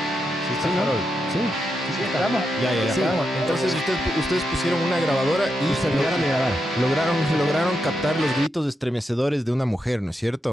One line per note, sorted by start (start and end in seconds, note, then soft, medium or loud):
0.00 1.52 D3 medium
0.00 1.53 F#3 medium
0.00 1.54 A3 medium
0.00 1.54 D4 medium
1.52 3.74 C3 medium
1.52 3.77 G3 medium
1.52 3.76 C4 medium
1.52 3.79 E4 medium
3.76 5.97 C3 medium
3.76 5.98 G3 medium
3.76 5.99 C4 medium
3.76 5.99 E4 medium
5.98 8.19 E3 medium
5.98 8.20 G3 medium
5.98 8.21 B3 medium
5.98 8.21 E4 medium
8.20 8.47 D3 medium
8.20 8.47 F#3 medium
8.20 8.47 A3 medium
8.20 8.47 D4 medium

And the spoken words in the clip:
Sí está Sí, ¿no? Harold. Sí, sí, Sí, está. estamos. Ya, ya, ya. Sí. estamos. Entonces, usted, ustedes pusieron una grabadora y, Y, se lo- olvidaron de grabar. lograron, lograron captar los gritos estremecedores de una mujer, ¿no es cierto?